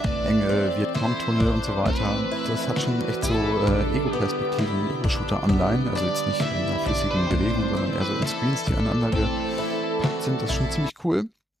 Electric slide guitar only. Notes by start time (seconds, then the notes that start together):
0.06 D5
0.97 C5
1.88 B4
3.25 A4
4.14 G4
5.98 D5
6.42 E5
6.88 D5
7.11 C5
8.01 B4
8.26 A4
9.16 A4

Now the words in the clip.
enge Vietcong-Tunnel und so weiter. Das hat schon echt so äh, Ego-Perspektiven, Ego-Shooter-Anleihen. Also jetzt nicht in einer flüssigen Bewegung, sondern eher so in Screens, die aneinander gepappt sind. Das ist schon ziemlich cool.